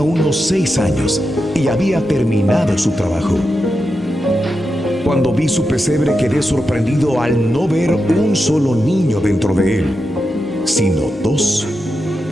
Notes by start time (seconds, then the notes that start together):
Already playing: G#2 D#3 C4 D#5
0.00 D#4
0.19 G#3 A#4
0.39 D#4
0.59 C4
0.78 G#2 C5
0.98 D#4
1.06 A#4
1.17 C4
1.37 D#4 G#4
1.57 D#3
1.66 C5
1.77 D#4
1.94 G#3
2.13 D#4
2.30 C4
2.48 G2 D#5
2.68 D#4
2.85 C4
3.03 D#4
3.23 G3
3.44 D#4
3.63 A#3 A#4
3.86 D#4
4.07 C4
4.24 G#2 C#5
4.45 F4
4.65 C4
4.84 F4 C5
5.05 F3
5.15 C5
5.29 F4
5.48 G#3
5.66 F4
5.89 C4
6.08 G#2 D#5
6.29 D#4
6.50 C4
6.68 D#4
6.89 D#3
7.10 D#4
7.28 G#3 A#4
7.49 D#4
7.70 C4
7.88 G#2 C5
8.08 D#4
8.16 A#4
8.28 C4
8.46 D#4 G#4
8.67 D#3
8.84 D#4
9.07 G#3
9.23 D#4
9.40 C4
9.59 G2 A#4
9.78 D#4
9.97 C4
10.16 D#4 C5
10.35 G3
10.54 D#4
10.76 C4 A#4
10.98 D#4
11.20 C4
11.39 G#2 G#4
11.63 F4
11.85 C4
12.05 F4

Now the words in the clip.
unos seis años y había terminado su trabajo. Cuando vi su pesebre quedé sorprendido al no ver un solo niño dentro de él, sino dos.